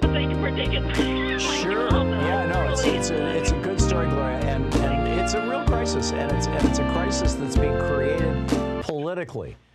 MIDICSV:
0, 0, Header, 1, 6, 480
1, 0, Start_track
1, 0, Tempo, 628272
1, 18, Time_signature, 6, 3, 24, 8
1, 6735, End_track
2, 0, Start_track
2, 0, Title_t, "Horn section"
2, 0, Program_c, 0, 61
2, 745, Note_on_c, 0, 67, 66
2, 749, Note_on_c, 0, 60, 90
2, 749, Note_on_c, 0, 72, 98
2, 1079, Note_off_c, 0, 60, 0
2, 1079, Note_off_c, 0, 72, 0
2, 1104, Note_on_c, 0, 62, 89
2, 1104, Note_on_c, 0, 74, 97
2, 1221, Note_off_c, 0, 62, 0
2, 1221, Note_off_c, 0, 74, 0
2, 1225, Note_on_c, 0, 63, 83
2, 1225, Note_on_c, 0, 75, 90
2, 1431, Note_off_c, 0, 67, 0
2, 1462, Note_off_c, 0, 63, 0
2, 1462, Note_off_c, 0, 75, 0
2, 1462, Note_on_c, 0, 60, 94
2, 1462, Note_on_c, 0, 72, 102
2, 1463, Note_on_c, 0, 69, 74
2, 1464, Note_on_c, 0, 63, 75
2, 2150, Note_off_c, 0, 63, 0
2, 2150, Note_off_c, 0, 69, 0
2, 2180, Note_off_c, 0, 60, 0
2, 2180, Note_off_c, 0, 72, 0
2, 2181, Note_on_c, 0, 65, 64
2, 2182, Note_on_c, 0, 59, 87
2, 2182, Note_on_c, 0, 71, 94
2, 2186, Note_on_c, 0, 62, 62
2, 2720, Note_off_c, 0, 59, 0
2, 2720, Note_off_c, 0, 71, 0
2, 2869, Note_off_c, 0, 65, 0
2, 2871, Note_off_c, 0, 62, 0
2, 2901, Note_on_c, 0, 63, 79
2, 2901, Note_on_c, 0, 75, 86
2, 2903, Note_on_c, 0, 70, 68
2, 2905, Note_on_c, 0, 67, 63
2, 3348, Note_off_c, 0, 63, 0
2, 3348, Note_off_c, 0, 75, 0
2, 3589, Note_off_c, 0, 70, 0
2, 3590, Note_off_c, 0, 67, 0
2, 3617, Note_on_c, 0, 65, 108
2, 3617, Note_on_c, 0, 77, 117
2, 3623, Note_on_c, 0, 68, 75
2, 3623, Note_on_c, 0, 74, 80
2, 4306, Note_off_c, 0, 65, 0
2, 4306, Note_off_c, 0, 77, 0
2, 4309, Note_off_c, 0, 68, 0
2, 4309, Note_off_c, 0, 74, 0
2, 4351, Note_on_c, 0, 62, 92
2, 4351, Note_on_c, 0, 74, 100
2, 4352, Note_on_c, 0, 70, 73
2, 4353, Note_on_c, 0, 67, 71
2, 4818, Note_off_c, 0, 62, 0
2, 4818, Note_off_c, 0, 74, 0
2, 4827, Note_on_c, 0, 62, 88
2, 4827, Note_on_c, 0, 74, 96
2, 5033, Note_off_c, 0, 70, 0
2, 5034, Note_off_c, 0, 67, 0
2, 5045, Note_off_c, 0, 62, 0
2, 5045, Note_off_c, 0, 74, 0
2, 5073, Note_on_c, 0, 62, 97
2, 5073, Note_on_c, 0, 74, 106
2, 5075, Note_on_c, 0, 67, 71
2, 5075, Note_on_c, 0, 70, 75
2, 5574, Note_off_c, 0, 62, 0
2, 5574, Note_off_c, 0, 74, 0
2, 5755, Note_off_c, 0, 67, 0
2, 5755, Note_off_c, 0, 70, 0
2, 5792, Note_on_c, 0, 60, 82
2, 5792, Note_on_c, 0, 72, 89
2, 5796, Note_on_c, 0, 65, 73
2, 5799, Note_on_c, 0, 69, 66
2, 6375, Note_off_c, 0, 60, 0
2, 6375, Note_off_c, 0, 65, 0
2, 6375, Note_off_c, 0, 69, 0
2, 6375, Note_off_c, 0, 72, 0
2, 6505, Note_on_c, 0, 69, 73
2, 6507, Note_on_c, 0, 62, 81
2, 6507, Note_on_c, 0, 74, 88
2, 6509, Note_on_c, 0, 65, 76
2, 6735, Note_off_c, 0, 62, 0
2, 6735, Note_off_c, 0, 65, 0
2, 6735, Note_off_c, 0, 69, 0
2, 6735, Note_off_c, 0, 74, 0
2, 6735, End_track
3, 0, Start_track
3, 0, Title_t, "Grand piano"
3, 0, Program_c, 1, 0
3, 0, Control_c, 1, 64, 127
3, 12, Note_on_c, 1, 60, 79
3, 19, Note_on_c, 1, 63, 78
3, 23, Note_on_c, 1, 51, 69
3, 23, Note_on_c, 1, 67, 83
3, 29, Control_c, 1, 64, 0
3, 31, Note_on_c, 1, 70, 95
3, 170, Control_c, 1, 64, 127
3, 597, Note_off_c, 1, 60, 0
3, 601, Note_off_c, 1, 63, 0
3, 602, Note_off_c, 1, 67, 0
3, 606, Note_off_c, 1, 70, 0
3, 710, Note_off_c, 1, 51, 0
3, 731, Note_on_c, 1, 60, 66
3, 736, Note_on_c, 1, 63, 57
3, 743, Note_on_c, 1, 67, 62
3, 753, Note_on_c, 1, 72, 68
3, 1316, Note_off_c, 1, 60, 0
3, 1319, Note_off_c, 1, 63, 0
3, 1323, Note_off_c, 1, 67, 0
3, 1327, Note_off_c, 1, 72, 0
3, 1448, Note_on_c, 1, 60, 65
3, 1455, Note_on_c, 1, 63, 58
3, 1461, Note_on_c, 1, 65, 57
3, 1468, Note_on_c, 1, 69, 78
3, 1469, Control_c, 1, 64, 0
3, 1596, Control_c, 1, 64, 127
3, 2035, Note_off_c, 1, 60, 0
3, 2038, Note_off_c, 1, 63, 0
3, 2041, Note_off_c, 1, 65, 0
3, 2045, Note_off_c, 1, 69, 0
3, 2172, Note_on_c, 1, 59, 59
3, 2178, Note_on_c, 1, 62, 57
3, 2181, Note_on_c, 1, 43, 53
3, 2185, Note_on_c, 1, 65, 57
3, 2187, Note_on_c, 1, 67, 69
3, 2189, Control_c, 1, 64, 0
3, 2319, Control_c, 1, 64, 127
3, 2756, Note_off_c, 1, 59, 0
3, 2760, Note_off_c, 1, 62, 0
3, 2763, Note_off_c, 1, 65, 0
3, 2764, Note_off_c, 1, 67, 0
3, 2869, Note_off_c, 1, 43, 0
3, 2886, Note_on_c, 1, 58, 66
3, 2895, Note_on_c, 1, 48, 55
3, 2895, Note_on_c, 1, 60, 57
3, 2897, Note_on_c, 1, 63, 64
3, 2905, Note_on_c, 1, 67, 76
3, 2909, Control_c, 1, 64, 0
3, 3051, Control_c, 1, 64, 127
3, 3473, Note_off_c, 1, 58, 0
3, 3478, Note_off_c, 1, 60, 0
3, 3479, Note_off_c, 1, 63, 0
3, 3483, Note_off_c, 1, 67, 0
3, 3585, Note_off_c, 1, 48, 0
3, 3611, Note_on_c, 1, 58, 58
3, 3614, Note_on_c, 1, 62, 57
3, 3619, Note_on_c, 1, 65, 58
3, 3620, Note_on_c, 1, 46, 59
3, 3627, Control_c, 1, 64, 0
3, 3631, Note_on_c, 1, 67, 54
3, 3673, Note_off_c, 1, 67, 0
3, 3675, Note_on_c, 1, 68, 67
3, 3774, Control_c, 1, 64, 127
3, 4195, Note_off_c, 1, 58, 0
3, 4197, Note_off_c, 1, 62, 0
3, 4199, Note_off_c, 1, 65, 0
3, 4227, Note_off_c, 1, 68, 0
3, 4307, Note_off_c, 1, 46, 0
3, 4326, Note_on_c, 1, 58, 71
3, 4333, Note_on_c, 1, 62, 63
3, 4339, Note_on_c, 1, 51, 56
3, 4339, Note_on_c, 1, 63, 66
3, 4348, Control_c, 1, 64, 0
3, 4348, Note_on_c, 1, 67, 75
3, 4462, Control_c, 1, 64, 127
3, 4912, Note_off_c, 1, 58, 0
3, 4916, Note_off_c, 1, 62, 0
3, 4919, Note_off_c, 1, 63, 0
3, 4924, Note_off_c, 1, 67, 0
3, 5026, Note_off_c, 1, 51, 0
3, 5043, Note_on_c, 1, 58, 69
3, 5046, Note_on_c, 1, 60, 56
3, 5053, Note_on_c, 1, 48, 60
3, 5056, Note_on_c, 1, 63, 48
3, 5062, Note_on_c, 1, 67, 67
3, 5066, Control_c, 1, 64, 0
3, 5105, Note_off_c, 1, 63, 0
3, 5106, Note_on_c, 1, 64, 56
3, 5189, Control_c, 1, 64, 127
3, 5631, Note_off_c, 1, 58, 0
3, 5632, Note_off_c, 1, 60, 0
3, 5640, Note_off_c, 1, 67, 0
3, 5662, Note_off_c, 1, 64, 0
3, 5744, Note_off_c, 1, 48, 0
3, 5770, Note_on_c, 1, 57, 68
3, 5776, Note_on_c, 1, 60, 61
3, 5782, Note_on_c, 1, 65, 68
3, 5786, Control_c, 1, 64, 0
3, 5787, Note_on_c, 1, 69, 74
3, 5900, Control_c, 1, 64, 127
3, 6355, Note_off_c, 1, 57, 0
3, 6357, Note_off_c, 1, 60, 0
3, 6361, Note_off_c, 1, 65, 0
3, 6363, Note_off_c, 1, 69, 0
3, 6493, Note_on_c, 1, 55, 56
3, 6502, Note_on_c, 1, 60, 55
3, 6508, Note_on_c, 1, 65, 58
3, 6513, Note_on_c, 1, 67, 73
3, 6543, Note_off_c, 1, 55, 0
3, 6544, Note_on_c, 1, 57, 73
3, 6735, Note_off_c, 1, 57, 0
3, 6735, Note_off_c, 1, 60, 0
3, 6735, Note_off_c, 1, 65, 0
3, 6735, Note_off_c, 1, 67, 0
3, 6735, End_track
4, 0, Start_track
4, 0, Title_t, "Tonewheel organ"
4, 0, Program_c, 2, 16
4, 11, Note_on_c, 2, 63, 72
4, 12, Note_on_c, 2, 60, 81
4, 13, Note_on_c, 2, 70, 94
4, 18, Note_on_c, 2, 55, 88
4, 1426, Note_off_c, 2, 63, 0
4, 1427, Note_off_c, 2, 60, 0
4, 1427, Note_off_c, 2, 70, 0
4, 1429, Note_off_c, 2, 55, 0
4, 1442, Note_on_c, 2, 53, 61
4, 1448, Note_on_c, 2, 60, 62
4, 1448, Note_on_c, 2, 63, 64
4, 1448, Note_on_c, 2, 69, 75
4, 2160, Note_off_c, 2, 53, 0
4, 2165, Note_on_c, 2, 62, 50
4, 2166, Note_on_c, 2, 59, 56
4, 2166, Note_on_c, 2, 67, 63
4, 2169, Note_on_c, 2, 53, 65
4, 2173, Note_off_c, 2, 60, 0
4, 2173, Note_off_c, 2, 63, 0
4, 2173, Note_off_c, 2, 69, 0
4, 2877, Note_off_c, 2, 67, 0
4, 2884, Note_on_c, 2, 60, 60
4, 2887, Note_on_c, 2, 67, 77
4, 2890, Note_on_c, 2, 51, 66
4, 2891, Note_off_c, 2, 62, 0
4, 2892, Note_off_c, 2, 59, 0
4, 2893, Note_off_c, 2, 53, 0
4, 2893, Note_on_c, 2, 58, 58
4, 3595, Note_off_c, 2, 67, 0
4, 3599, Note_off_c, 2, 58, 0
4, 3604, Note_on_c, 2, 67, 54
4, 3607, Note_on_c, 2, 62, 56
4, 3609, Note_on_c, 2, 53, 65
4, 3609, Note_on_c, 2, 58, 62
4, 3610, Note_off_c, 2, 60, 0
4, 3613, Note_off_c, 2, 51, 0
4, 3658, Note_on_c, 2, 68, 65
4, 3660, Note_off_c, 2, 67, 0
4, 4317, Note_off_c, 2, 58, 0
4, 4322, Note_on_c, 2, 74, 59
4, 4326, Note_on_c, 2, 51, 68
4, 4326, Note_on_c, 2, 58, 62
4, 4327, Note_on_c, 2, 67, 73
4, 4331, Note_off_c, 2, 62, 0
4, 4333, Note_off_c, 2, 53, 0
4, 4357, Note_off_c, 2, 68, 0
4, 5049, Note_off_c, 2, 74, 0
4, 5051, Note_off_c, 2, 51, 0
4, 5051, Note_off_c, 2, 58, 0
4, 5051, Note_off_c, 2, 67, 0
4, 5054, Note_on_c, 2, 52, 66
4, 5055, Note_on_c, 2, 66, 52
4, 5060, Note_on_c, 2, 60, 62
4, 5061, Note_on_c, 2, 58, 62
4, 5105, Note_off_c, 2, 66, 0
4, 5113, Note_on_c, 2, 67, 68
4, 5767, Note_off_c, 2, 60, 0
4, 5775, Note_off_c, 2, 52, 0
4, 5775, Note_on_c, 2, 53, 73
4, 5776, Note_on_c, 2, 60, 65
4, 5778, Note_off_c, 2, 58, 0
4, 5780, Note_on_c, 2, 57, 64
4, 5780, Note_on_c, 2, 69, 78
4, 5804, Note_off_c, 2, 67, 0
4, 6735, Note_off_c, 2, 53, 0
4, 6735, Note_off_c, 2, 57, 0
4, 6735, Note_off_c, 2, 60, 0
4, 6735, Note_off_c, 2, 69, 0
4, 6735, End_track
5, 0, Start_track
5, 0, Title_t, "Fingered electric bass"
5, 0, Program_c, 3, 33
5, 21, Note_on_c, 3, 39, 95
5, 469, Note_off_c, 3, 39, 0
5, 502, Note_on_c, 3, 34, 77
5, 1430, Note_off_c, 3, 34, 0
5, 1461, Note_on_c, 3, 41, 97
5, 1909, Note_off_c, 3, 41, 0
5, 1942, Note_on_c, 3, 36, 80
5, 2180, Note_off_c, 3, 36, 0
5, 2180, Note_on_c, 3, 31, 106
5, 2628, Note_off_c, 3, 31, 0
5, 2899, Note_on_c, 3, 36, 102
5, 3347, Note_off_c, 3, 36, 0
5, 3377, Note_on_c, 3, 31, 78
5, 3598, Note_off_c, 3, 31, 0
5, 3621, Note_on_c, 3, 34, 101
5, 4068, Note_off_c, 3, 34, 0
5, 4335, Note_on_c, 3, 39, 98
5, 4785, Note_off_c, 3, 39, 0
5, 4821, Note_on_c, 3, 34, 86
5, 5039, Note_off_c, 3, 34, 0
5, 5059, Note_on_c, 3, 36, 106
5, 5507, Note_off_c, 3, 36, 0
5, 5776, Note_on_c, 3, 29, 102
5, 6225, Note_off_c, 3, 29, 0
5, 6259, Note_on_c, 3, 36, 81
5, 6735, Note_off_c, 3, 36, 0
5, 6735, End_track
6, 0, Start_track
6, 0, Title_t, "Drums"
6, 19, Note_on_c, 9, 36, 100
6, 20, Note_on_c, 9, 51, 58
6, 95, Note_off_c, 9, 36, 0
6, 96, Note_off_c, 9, 51, 0
6, 260, Note_on_c, 9, 51, 46
6, 336, Note_off_c, 9, 51, 0
6, 496, Note_on_c, 9, 51, 58
6, 573, Note_off_c, 9, 51, 0
6, 727, Note_on_c, 9, 39, 91
6, 739, Note_on_c, 9, 51, 72
6, 757, Note_on_c, 9, 38, 88
6, 804, Note_off_c, 9, 39, 0
6, 815, Note_off_c, 9, 51, 0
6, 833, Note_off_c, 9, 38, 0
6, 982, Note_on_c, 9, 51, 41
6, 1058, Note_off_c, 9, 51, 0
6, 1220, Note_on_c, 9, 51, 47
6, 1297, Note_off_c, 9, 51, 0
6, 1456, Note_on_c, 9, 36, 106
6, 1457, Note_on_c, 9, 51, 64
6, 1533, Note_off_c, 9, 36, 0
6, 1534, Note_off_c, 9, 51, 0
6, 1699, Note_on_c, 9, 51, 44
6, 1776, Note_off_c, 9, 51, 0
6, 1936, Note_on_c, 9, 51, 64
6, 2012, Note_off_c, 9, 51, 0
6, 2172, Note_on_c, 9, 39, 87
6, 2179, Note_on_c, 9, 51, 67
6, 2196, Note_on_c, 9, 38, 102
6, 2248, Note_off_c, 9, 39, 0
6, 2255, Note_off_c, 9, 51, 0
6, 2272, Note_off_c, 9, 38, 0
6, 2423, Note_on_c, 9, 51, 40
6, 2500, Note_off_c, 9, 51, 0
6, 2652, Note_on_c, 9, 51, 49
6, 2658, Note_on_c, 9, 36, 87
6, 2729, Note_off_c, 9, 51, 0
6, 2734, Note_off_c, 9, 36, 0
6, 2897, Note_on_c, 9, 51, 66
6, 2898, Note_on_c, 9, 36, 113
6, 2973, Note_off_c, 9, 51, 0
6, 2974, Note_off_c, 9, 36, 0
6, 3137, Note_on_c, 9, 51, 43
6, 3213, Note_off_c, 9, 51, 0
6, 3372, Note_on_c, 9, 51, 64
6, 3448, Note_off_c, 9, 51, 0
6, 3612, Note_on_c, 9, 39, 78
6, 3612, Note_on_c, 9, 51, 76
6, 3629, Note_on_c, 9, 38, 102
6, 3688, Note_off_c, 9, 39, 0
6, 3688, Note_off_c, 9, 51, 0
6, 3706, Note_off_c, 9, 38, 0
6, 3861, Note_on_c, 9, 51, 42
6, 3938, Note_off_c, 9, 51, 0
6, 4098, Note_on_c, 9, 51, 49
6, 4174, Note_off_c, 9, 51, 0
6, 4335, Note_on_c, 9, 51, 68
6, 4336, Note_on_c, 9, 36, 109
6, 4411, Note_off_c, 9, 51, 0
6, 4412, Note_off_c, 9, 36, 0
6, 4580, Note_on_c, 9, 51, 47
6, 4656, Note_off_c, 9, 51, 0
6, 4807, Note_on_c, 9, 51, 62
6, 4884, Note_off_c, 9, 51, 0
6, 5046, Note_on_c, 9, 39, 84
6, 5057, Note_on_c, 9, 51, 64
6, 5074, Note_on_c, 9, 38, 106
6, 5123, Note_off_c, 9, 39, 0
6, 5133, Note_off_c, 9, 51, 0
6, 5150, Note_off_c, 9, 38, 0
6, 5304, Note_on_c, 9, 51, 45
6, 5381, Note_off_c, 9, 51, 0
6, 5539, Note_on_c, 9, 36, 91
6, 5540, Note_on_c, 9, 51, 53
6, 5615, Note_off_c, 9, 36, 0
6, 5616, Note_off_c, 9, 51, 0
6, 5770, Note_on_c, 9, 51, 63
6, 5776, Note_on_c, 9, 36, 106
6, 5846, Note_off_c, 9, 51, 0
6, 5852, Note_off_c, 9, 36, 0
6, 6016, Note_on_c, 9, 51, 40
6, 6093, Note_off_c, 9, 51, 0
6, 6249, Note_on_c, 9, 51, 63
6, 6326, Note_off_c, 9, 51, 0
6, 6488, Note_on_c, 9, 39, 90
6, 6494, Note_on_c, 9, 51, 77
6, 6511, Note_on_c, 9, 38, 99
6, 6565, Note_off_c, 9, 39, 0
6, 6570, Note_off_c, 9, 51, 0
6, 6588, Note_off_c, 9, 38, 0
6, 6735, End_track
0, 0, End_of_file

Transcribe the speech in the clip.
but thank you for taking my, my Sure. call, Yeah, I no, it's it's a it's a good story, Gloria, and and it's a real crisis, and it's and it's a crisis that's being created politically.